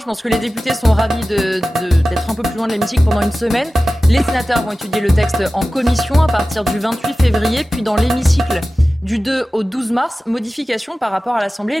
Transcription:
0.32 pandeiro, tamborim, shaker, surdo
0.47 pandeiro, shaker
0.57 pandeiro, shaker
0.70 pandeiro, tamborim, shaker
0.85 pandeiro, shaker, surdo
0.99 pandeiro, tamborim, shaker
1.10 pandeiro, tamborim
1.22 pandeiro, shaker
1.38 pandeiro, shaker, surdo
1.52 pandeiro, shaker
1.63 pandeiro, tamborim, shaker
1.75 pandeiro, tamborim, shaker
1.91 pandeiro, shaker, surdo
2.05 pandeiro, tamborim, shaker
2.16 pandeiro, tamborim
2.29 pandeiro, shaker
2.44 pandeiro, tamborim, shaker, surdo
2.58 pandeiro, shaker
2.69 pandeiro
2.82 pandeiro, tamborim, shaker
2.97 pandeiro, shaker, surdo
3.11 pandeiro, tamborim, shaker
3.22 pandeiro, tamborim, shaker
3.34 pandeiro, shaker
3.50 pandeiro, shaker, surdo
3.64 pandeiro, shaker
3.75 pandeiro, tamborim, shaker, surdo
3.87 pandeiro, tamborim, shaker
4.03 pandeiro, shaker, surdo
4.17 pandeiro, tamborim, shaker
4.28 pandeiro, tamborim
4.40 pandeiro, shaker
4.56 pandeiro, tamborim, shaker, surdo
4.70 pandeiro, shaker
4.81 pandeiro, shaker
4.93 pandeiro, tamborim, shaker
5.09 pandeiro, shaker, surdo
5.23 pandeiro, tamborim, shaker
5.34 pandeiro, tamborim, shaker
5.46 pandeiro, shaker
5.61 pandeiro, shaker, surdo
5.76 pandeiro, shaker
5.87 pandeiro, tamborim, surdo
5.99 pandeiro, tamborim, shaker
6.14 pandeiro, shaker, surdo
6.29 pandeiro, tamborim, shaker
6.39 pandeiro, tamborim
6.51 pandeiro, shaker
6.67 pandeiro, tamborim, shaker, surdo
6.81 pandeiro, shaker
6.92 pandeiro, shaker
7.04 pandeiro, tamborim, shaker
7.20 pandeiro, shaker, surdo
7.34 pandeiro, tamborim, shaker
7.45 pandeiro, tamborim, shaker
7.57 pandeiro, shaker
7.72 pandeiro, shaker, surdo
7.87 pandeiro, shaker
7.98 pandeiro, tamborim, shaker, surdo
8.10 pandeiro, tamborim, shaker
8.25 pandeiro, shaker, surdo
8.40 pandeiro, tamborim, shaker
8.50 pandeiro, tamborim, shaker
8.62 pandeiro, shaker
8.78 surdo

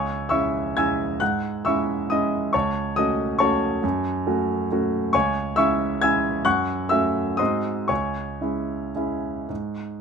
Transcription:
Already playing: C#2 C#5 G#5 C#6
0.29 G#3 C#4 E4 E5 C#6 E6
0.77 G#3 C#4 E4 G#5 E6 G#6
1.20 G#2 F#5 F#6
1.65 G#3 C#4 E4 E5 C#6 E6
2.10 G#3 C#4 E4 D#5 D#6
2.53 C#2 C#5 A5 C#6
2.96 A3 C#4 F#4 D#5 D#6
3.39 A3 C#4 F#4 C#5 A5 C#6
3.84 F#2
4.27 A3 C#4 F#4
4.72 A3 C#4 F#4
5.13 C#2 C#5 G#5 C#6
5.56 G#3 C#4 E4 E5 C#6 E6
6.02 G#3 C#4 E4 G#5 E6 G#6
6.45 F#2 F#5 C#6 F#6
6.89 A3 C#4 F#4 E5 E6
7.37 G#2 G#3 C4 F#4 D#5 C6 D#6
7.88 C#2 C#5 G#5 C#6
8.41 G#3 C#4 E4
8.96 G#3 C#4 E4
9.49 G#2

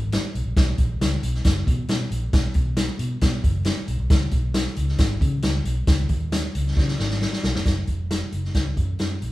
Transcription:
Already playing: G#1
0.12 snare, closed hi-hat
0.35 B1, closed hi-hat
0.46 A#1
0.56 B1, kick, snare, closed hi-hat
0.78 A#1, kick, closed hi-hat
1.01 C#2, snare, closed hi-hat
1.22 B1, closed hi-hat
1.34 snare
1.44 F#1, kick, snare, closed hi-hat
1.67 B2, kick, closed hi-hat
1.88 B2, snare, closed hi-hat
2.11 A#1, closed hi-hat
2.33 B1, kick, snare, closed hi-hat
2.54 B1, kick, closed hi-hat
2.77 snare, closed hi-hat
2.99 B2, closed hi-hat
3.21 B2, kick, snare, closed hi-hat
3.44 F#1, kick, closed hi-hat
3.65 snare, closed hi-hat
3.88 B1, closed hi-hat
4.00 B1
4.10 C#2, kick, snare, closed hi-hat
4.31 B1, kick, closed hi-hat
4.54 snare, closed hi-hat
4.76 C#2, closed hi-hat
4.88 snare
4.98 G#1, kick, snare, closed hi-hat
5.21 C#3, kick, closed hi-hat
5.42 C#2, snare, closed hi-hat
5.65 B1, closed hi-hat
5.87 C#2, kick, snare, closed hi-hat
6.09 D#2, kick, closed hi-hat
6.32 snare, closed hi-hat
6.55 C#2, closed hi-hat
6.67 snare
6.77 C#3, kick, snare
6.88 snare
6.99 G#1, snare
7.10 snare
7.21 snare
7.33 snare
7.43 B1, snare
7.55 F1, snare
7.66 F#1, kick, snare, closed hi-hat
7.87 F1, kick, closed hi-hat
8.11 snare, closed hi-hat
8.32 F#1, closed hi-hat
8.44 snare
8.54 C#2, kick, snare, closed hi-hat
8.77 F#2, kick, closed hi-hat
8.99 F#2, snare, closed hi-hat
9.22 A#1, closed hi-hat

